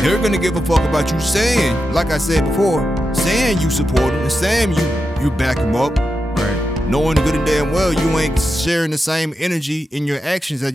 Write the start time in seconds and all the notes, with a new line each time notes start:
Already playing: G1 C3 F3 A3 C4 F4 G4 A4 B4 C5
0.04 C5
0.36 A#1, floor tom
0.56 floor tom
0.76 C2 C3 E3 G3 C4 E4 G4 C5, kick, floor tom
1.37 floor tom
1.56 G3 C4 E4 C5, snare
1.96 G1, floor tom
2.36 G3 C4 E4 A4, kick, floor tom
2.76 E1 G3 C4 E4 C5
2.97 floor tom
3.17 G3 C4 E4 C5, snare
3.56 C2, floor tom
3.77 floor tom
3.95 D2 D3 F3 A#3 D4 F4 D5, kick, floor tom
4.57 floor tom
4.76 A#3 D4 F4 D5, snare
5.16 D2, floor tom
5.56 A#3 D4 F4 E5, floor tom
5.96 A1 A#3 D4 F4 F5, kick
6.36 A#3 D4 F4 D5, snare
6.76 E1, floor tom
7.16 F1 A2 C3 A3 C4 F4 C5, kick, floor tom
7.77 floor tom
7.96 A3 C4 F4 A4, snare
8.36 C2, kick, floor tom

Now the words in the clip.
They're gonna give a fuck about you saying, like I said before, saying you support them and saying you you back them up, Right. knowing good and damn well you ain't sharing the same energy in your actions that